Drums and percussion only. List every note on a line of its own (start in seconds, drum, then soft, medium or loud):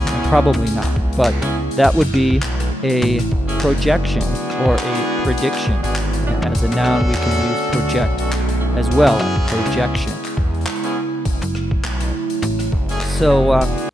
0.07 clap loud
0.07 closed hi-hat medium
0.23 cross-stick soft
0.23 closed hi-hat medium
0.53 kick medium
0.53 closed hi-hat medium
0.67 closed hi-hat loud
0.83 clap soft
0.83 closed hi-hat medium
0.96 kick loud
1.13 closed hi-hat medium
1.25 clap loud
1.25 closed hi-hat medium
1.42 closed hi-hat medium
1.71 closed hi-hat medium
1.84 kick loud
1.84 closed hi-hat medium
1.84 crash medium
2.01 closed hi-hat medium
2.14 cross-stick medium
2.31 kick loud
2.42 clap loud
2.42 closed hi-hat medium
2.60 cross-stick soft
2.60 closed hi-hat medium
2.90 closed hi-hat medium
3.02 closed hi-hat medium
3.19 cross-stick soft
3.19 closed hi-hat medium
3.32 kick loud
3.49 closed hi-hat soft
3.61 clap loud
3.61 closed hi-hat medium
3.78 closed hi-hat medium
4.21 closed hi-hat medium
4.35 closed hi-hat medium
4.50 cross-stick medium
4.66 kick loud
4.79 clap loud
4.79 closed hi-hat loud
4.95 cross-stick soft
4.95 closed hi-hat medium
5.25 kick medium
5.25 closed hi-hat medium
5.38 closed hi-hat loud
5.54 clap soft
5.54 closed hi-hat medium
5.67 kick loud
5.84 closed hi-hat medium
5.96 clap loud
5.96 closed hi-hat loud
6.13 closed hi-hat medium
6.55 kick loud
6.55 closed hi-hat loud
6.72 closed hi-hat medium
6.85 cross-stick medium
7.01 kick loud
7.14 clap loud
7.14 closed hi-hat medium
7.31 cross-stick soft
7.31 closed hi-hat medium
7.60 closed hi-hat soft
7.73 closed hi-hat medium
7.89 cross-stick soft
7.89 closed hi-hat medium
8.02 kick loud
8.18 closed hi-hat medium
8.32 clap loud
8.32 closed hi-hat loud
8.49 closed hi-hat medium
8.91 closed hi-hat medium
9.08 closed hi-hat medium
9.20 cross-stick medium
9.36 kick loud
9.49 clap loud
9.49 closed hi-hat medium
9.66 cross-stick soft
9.66 closed hi-hat medium
9.95 kick medium
9.95 closed hi-hat medium
10.07 closed hi-hat medium
10.25 clap soft
10.25 closed hi-hat medium
10.37 kick loud
10.54 closed hi-hat soft
10.61 closed hi-hat soft
10.66 clap loud
10.66 closed hi-hat medium
10.66 closed hi-hat soft
10.76 closed hi-hat soft
10.84 closed hi-hat medium
11.25 kick loud
11.25 closed hi-hat medium
11.42 closed hi-hat medium
11.55 cross-stick soft
11.71 kick loud
11.84 clap loud
11.84 closed hi-hat medium
12.00 cross-stick soft
12.00 closed hi-hat medium
12.30 closed hi-hat medium
12.43 closed hi-hat medium
12.59 cross-stick soft
12.59 closed hi-hat medium
12.72 kick loud
12.89 closed hi-hat medium
13.01 clap loud
13.01 closed hi-hat medium
13.18 closed hi-hat medium
13.61 closed hi-hat medium
13.78 closed hi-hat medium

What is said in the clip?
Well, probably not, but that would be a projection or a prediction. As a noun, we can use project as well, projection. So uh,